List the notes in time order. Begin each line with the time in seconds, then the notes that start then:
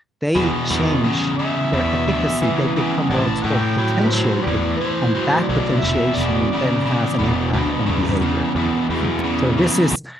0.35 E2 B2
0.70 E2 B2
1.04 E2 C#3
1.37 E2 C#3 E5
1.73 E2 B2
2.07 D2 E2 B2
2.42 E2 C#3 E3
2.76 E2 C#3
3.10 A1 A2 E3 D5 F#5 A5
3.42 A2 E3 G5
3.78 A2 F#3
4.04 B4
4.08 C5
4.13 A2 F#3
4.43 G4 B4 D5
4.47 E2 A2 E3
4.76 C5
4.81 A2 E3
5.15 A2 F#3
5.43 D5
5.49 B1 A2 F#3
5.78 E5
5.83 E1 E2 B2
6.15 E1 E2 B2 D5
6.52 E2 C#3
6.85 E2 C#3
7.19 E1 E2 B2
7.53 D2 E2 B2
7.86 E2 C#3
8.21 E2 C#3
8.55 E2 B2
8.89 E2 B2
9.24 E2 C#3
9.57 E2 C#3
9.90 B1 E2 B2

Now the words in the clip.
they change their efficacy. They become what's called potentiated, and that potentiation then has an impact on behavior. Hmm. So this is